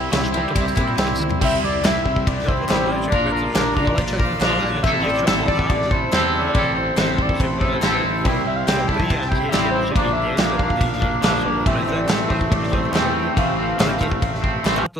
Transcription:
Already playing: clean electric guitar C4 E4, analog synth pad E4 G4 C5 G5
0.11 picked electric bass C2, clean electric guitar G3 C4 E4, snare, ride
0.32 clean electric guitar G3 C4 E4, ride
0.53 picked electric bass C2, clean electric guitar G3 C4 E4, kick, ride
0.75 picked electric bass A#2, clean electric guitar G3 C4 E4, kick, ride
0.96 picked electric bass C2, clean electric guitar G3 C4 E4, snare, ride
1.18 clean electric guitar C4 E4, high tom
1.31 floor tom
1.40 picked electric bass C2, clean electric guitar G3 C4 E4, kick, crash
1.44 analog synth lead E5
1.61 picked electric bass C2, clean electric guitar C4 E4, analog synth lead D5
1.82 picked electric bass C2, clean electric guitar G3 C4 E4, analog synth lead E5, snare, clap, crash
2.04 picked electric bass C2, clean electric guitar C4 E4, kick
2.16 kick
2.27 picked electric bass C2, analog synth lead D5, kick, crash
2.39 snare
2.47 clean electric guitar C4 E4, analog synth lead C5, kick
2.68 picked electric bass A1, clean electric guitar G3 C4 E4, snare, clap, crash
2.91 analog synth lead D5
3.10 picked electric bass A#1, clean electric guitar D4 F4 A#4, kick, crash
3.31 clean electric guitar F4 A#4, analog synth lead A#4
3.54 picked electric bass A#1, clean electric guitar D4 F4 A#4, analog synth lead A#4, snare, clap, crash
3.75 clean electric guitar A#4, analog synth lead D5, kick
3.80 clean electric guitar F4
3.87 kick
3.97 picked electric bass A#1, analog synth lead D5, kick, crash
4.09 snare
4.19 clean electric guitar F4 A#4, kick
4.40 picked electric bass A#1, clean electric guitar D4 F4 A#4, snare, clap, crash
4.63 picked electric bass A#1
4.83 picked electric bass A1, clean electric guitar C4 E4, analog synth lead E5, kick, crash
4.87 clean electric guitar A4
5.03 picked electric bass A1, clean electric guitar A4, analog synth lead D5
5.08 clean electric guitar E4
5.24 picked electric bass A1, clean electric guitar C4 E4 A4, analog synth lead E5, snare, clap, crash
5.46 picked electric bass A1, clean electric guitar E4 A4, analog synth lead D5, kick
5.59 kick
5.70 picked electric bass A1, kick, crash
5.82 snare
5.90 clean electric guitar E4 A4, analog synth lead C5, kick
6.12 picked electric bass E2, clean electric guitar C4 E4 A4, snare, clap, crash
6.35 analog synth lead D5
6.54 picked electric bass A1, clean electric guitar C4 E4 A4, kick, crash
6.75 clean electric guitar E4 A4, analog synth lead C5
6.96 picked electric bass A1, clean electric guitar C4 E4 A4, snare, clap, crash
7.00 analog synth lead C5
7.17 clean electric guitar E4 A4, kick
7.22 analog synth lead D5
7.29 kick
7.40 picked electric bass A1, analog synth lead C5, kick, crash
7.60 clean electric guitar A4, kick
7.64 clean electric guitar E4
7.81 picked electric bass A1, clean electric guitar C4 E4 A4, snare, clap, crash
8.03 picked electric bass A1
8.24 picked electric bass C2, clean electric guitar G3 C4 E4, analog synth pad E4 G4 C5, kick, crash
8.45 picked electric bass C2, clean electric guitar C4 E4, analog synth lead E5
8.56 analog synth lead F5
8.67 picked electric bass C2, clean electric guitar G3 C4 E4, analog synth lead G5, snare, clap, crash
8.87 picked electric bass C2, clean electric guitar C4 E4, analog synth lead A5, kick
9.00 kick
9.07 picked electric bass C2, analog synth lead A5, kick, crash
9.22 snare
9.28 clean electric guitar E4, analog synth lead G5, kick
9.34 clean electric guitar C4
9.49 clean electric guitar G3 C4, analog synth lead E5
9.53 picked electric bass A1, clean electric guitar E4, snare, clap, crash
9.70 analog synth lead C5
9.91 clean electric guitar F3 A#3, analog synth lead D5
9.96 picked electric bass A#1, analog synth pad D4 A#4, clean electric guitar D4, kick, crash
10.13 clean electric guitar D4, analog synth lead E5
10.18 clean electric guitar A#3
10.36 picked electric bass A#1, clean electric guitar F3 A#3 D4, snare, clap, crash
10.57 clean electric guitar A#3 D4, analog synth lead F5, kick
10.70 kick
10.81 picked electric bass A#1, kick, crash
10.93 snare
11.00 clean electric guitar A#3 D4, kick
11.21 picked electric bass A#1, clean electric guitar F3 A#3 D4, snare, clap, crash
11.45 picked electric bass A#1
11.64 picked electric bass A1, clean electric guitar E3 A3 C4, analog synth pad E3 A3 C4 C5, analog synth lead E5, kick, crash
11.86 picked electric bass A1, clean electric guitar A3 C4, analog synth lead D5
12.07 picked electric bass A1, clean electric guitar E3 A3 C4, analog synth lead E5, snare, clap, crash
12.29 picked electric bass A1, clean electric guitar A3 C4, kick
12.41 kick
12.52 picked electric bass A1, analog synth lead D5, kick, crash
12.63 snare
12.71 clean electric guitar A3 C4, analog synth lead C5, kick
12.92 picked electric bass E2, clean electric guitar E3 A3 C4, analog synth lead G5, snare, clap, crash
13.34 picked electric bass A1, clean electric guitar E3 A3 C4, analog synth lead F5, kick, crash
13.57 clean electric guitar A3 C4
13.77 picked electric bass A1, clean electric guitar E3 A3 C4, snare, clap, crash
13.98 clean electric guitar A3 C4, kick, clap
14.12 kick
14.22 picked electric bass A1, kick, crash
14.35 snare
14.42 clean electric guitar A3 C4, kick
14.64 picked electric bass A1, clean electric guitar E3 A3 C4, snare, clap, crash

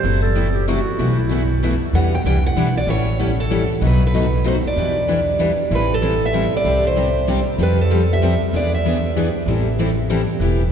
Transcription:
Already playing: clarinet C5
0.03 upright bass F#1, steel-string acoustic guitar C3 E3 F#3 A3 C4 E4 F#4 A4
0.22 clarinet A4
0.35 steel-string acoustic guitar C3 E3 F#3 A3 C4 E4 F#4 A4
0.54 clarinet G4
0.68 steel-string acoustic guitar C3 E3 F#3 A3 C4 E4 F#4 A4, clarinet F#4
0.99 upright bass B1, steel-string acoustic guitar B2 E3 A3 E4 F#4 B4
1.19 clarinet E4
1.31 steel-string acoustic guitar B2 E3 A3 E4 F#4 B4
1.63 steel-string acoustic guitar B2 E3 A3 E4 F#4 B4
1.93 upright bass E2, steel-string acoustic guitar E3 G3 D4 E4 B4 F#5
2.15 steel-string acoustic guitar G5
2.24 upright bass C2, steel-string acoustic guitar E3 G3 D4 E4 B4 G5
2.46 steel-string acoustic guitar F#5
2.56 upright bass B1, steel-string acoustic guitar E3 G3 D4 E4 B4
2.77 steel-string acoustic guitar D5
2.87 upright bass A1, steel-string acoustic guitar E3 G3 C#4 E4 A4 C#5
3.19 steel-string acoustic guitar E3 G3 C#4 E4 A4
3.40 steel-string acoustic guitar A4
3.52 steel-string acoustic guitar E3 G3 C#4 E4 A4
3.81 upright bass B1, steel-string acoustic guitar B2 F#3 A3 D#4 F#4 B4
3.87 steel-string acoustic guitar B4
4.07 steel-string acoustic guitar B4
4.15 steel-string acoustic guitar B2 F#3 A3 D#4 F#4 B4
4.46 steel-string acoustic guitar B2 F#3 A3 D#4 F#4 B4 C5
4.67 steel-string acoustic guitar D5
4.76 upright bass E2, steel-string acoustic guitar E3 G3 D4 E4 B4
5.08 steel-string acoustic guitar E3 G3 D4 E4 B4
5.39 steel-string acoustic guitar E3 G3 D4 E4 B4
5.71 upright bass A1, steel-string acoustic guitar E3 G3 C4 E4 A4
5.75 steel-string acoustic guitar B4
5.94 steel-string acoustic guitar A4
6.02 steel-string acoustic guitar E3 G3 C4 E4 A4
6.25 steel-string acoustic guitar E5
6.33 steel-string acoustic guitar E3 G3 C4 E4 A4
6.56 steel-string acoustic guitar D5
6.64 upright bass C2, steel-string acoustic guitar C3 G3 C4 D4 G4
6.87 steel-string acoustic guitar C5
6.96 steel-string acoustic guitar C3 G3 C4 D4 G4
7.28 steel-string acoustic guitar C3 G3 C4 D4 G4
7.58 upright bass F2, steel-string acoustic guitar F3 G3 C4 F4 G4 A4
7.63 steel-string acoustic guitar B4
7.81 steel-string acoustic guitar A4
7.90 steel-string acoustic guitar F3 G3 C4 F4 G4 A4
8.13 steel-string acoustic guitar E5
8.21 steel-string acoustic guitar F3 G3 C4 F4 G4 A4
8.53 upright bass E2, steel-string acoustic guitar E3 B3 D4 G#4 B4 D5
8.74 steel-string acoustic guitar E5
8.85 steel-string acoustic guitar E3 B3 D4 G#4 B4
9.16 steel-string acoustic guitar E3 B3 D4 G#4 B4
9.46 upright bass A1, steel-string acoustic guitar E3 G3 C4 E4 A4
9.78 steel-string acoustic guitar E3 G3 C4 E4 A4
10.09 steel-string acoustic guitar E3 G3 C4 E4 A4
10.40 upright bass E1, steel-string acoustic guitar E3 B3 E4 G4 B4

